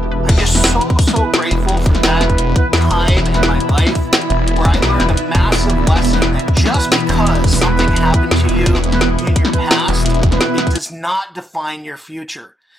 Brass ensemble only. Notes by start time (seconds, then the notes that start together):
Already playing: B3 E4 B4
0.55 B3 E4 B4
1.16 B3 E4 B4
1.95 B3 E4 B4
2.56 B3 E4 B4
3.34 B3 E4 B4
4.74 B3 E4 B4
6.13 B3 E4 B4
6.74 B3 E4 B4
7.53 B3 E4 B4
8.14 B3 E4 B4
8.92 B3 E4 B4
9.53 B3 E4 B4
10.32 B3 E4 B4